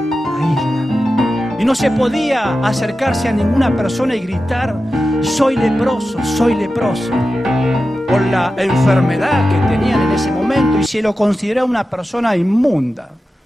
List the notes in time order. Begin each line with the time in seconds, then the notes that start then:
Already playing: D#3 G4
0.11 A#5
0.24 D3 F4 C6
0.42 A5
0.56 C3 D#4 A#5
0.89 A2 C4
1.05 A5
1.18 A#1 A#2 A#5
1.38 G5
1.50 F3 A#3 D4 A5
1.79 D2 D3 G5
2.13 F3 A#3 D4 F5
2.44 C2 C3 C5
2.76 G3 A#3 E4 E5
3.06 F1 F2 F3 A#3 D4 F5
3.39 F1 F2 F3 A3 D#4 D5
3.57 C5
3.68 A#1 A#2 A#4
4.00 F3 A#3 D4
4.32 F1 F2
4.62 A1 A2
4.92 D#2 D#3 G5
5.13 A#4
5.26 G3 A#3 D#4 A#5
5.44 A#4
5.56 D2 D3 G#5
5.75 A#4
5.88 G#3 A#3 A#5
6.06 A#4
6.17 D#2 D#3 G5
6.37 A#4
6.50 G3 A#3 D#4 A#5
6.70 A#4
6.80 A#1 A#2 G5
7.00 A#4
7.12 B1 B2 A#5
7.33 A#4
7.45 C2 C3 G5
7.62 A#4
7.74 G3 A#3 D#4 A#5
7.94 A#4
8.08 B1 B2 G5
8.27 G4
8.39 G3 D4 G5
8.57 G4
8.69 C2 C3 A#5
8.89 G4
9.02 G3 A#3 D#4 G5
9.18 G4
9.31 G1 G2 A#5
9.51 G4
9.62 D1 D2 G5
9.81 G4
9.93 D#2 D#3 C6
10.13 G4
10.24 G3 C4 D#4 G5
10.42 G4
10.55 D#2 D#3 C6
10.74 G4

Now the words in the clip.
aísla. Y no se podía acercarse a ninguna persona y gritar, soy leproso, soy leproso, por la enfermedad que tenían en ese momento y se lo consideraba una persona inmunda,